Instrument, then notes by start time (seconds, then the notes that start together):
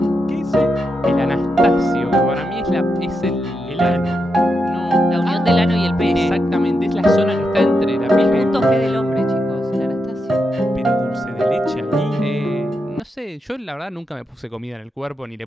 felt piano
Already playing: C#2 C#4 F4 G#4 C#5
0.00 F3 G#3 C#4
0.53 C#2 A#4 D#5
1.04 F3 A#3 C#4 F4 A#4 C#5
1.57 F3 A#3 C#4 A#4 C#5 F5
2.12 C2 C5 G5
2.67 F3 G3 C4
3.23 C2
3.79 F2 G#4 C5 F5
4.35 F3 G#3 C4 C5 F5 G#5
4.91 F3 G#3 C4 C5 G5
5.47 F2 A#4 C#5 F5
5.99 F3 A#3 C#4
6.52 F3 A#3 C#4
7.04 G2 G4 A#4 D#5
7.57 G3 A#3 C#4 G4 A#4 C#5
8.09 G3 A#3 C#4 G4 A#4 D#5
8.62 C3 G4 C5 E5
9.17 G3 C4 E4
9.72 G3 C4 E4
10.30 C3 C5 D#5
10.58 G3 G#4 C5
10.85 A#3 C5 F5
11.39 G4 C5 D#5
11.65 D#4
11.93 D3 G#4 D5
12.19 G#3
12.45 F4